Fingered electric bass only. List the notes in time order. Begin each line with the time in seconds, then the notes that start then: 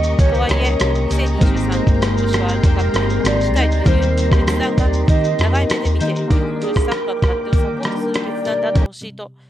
Already playing: D#2
0.19 C#2
0.49 C#2
0.80 C2
1.11 C#2
1.41 G#1
1.87 G1
2.63 F1
2.94 G1
3.24 G#1
3.55 D2
3.86 D#2
4.78 D#2
5.08 D#3
5.39 F2
5.70 muted fingered electric bass stroke
5.85 D#2
6.00 D#3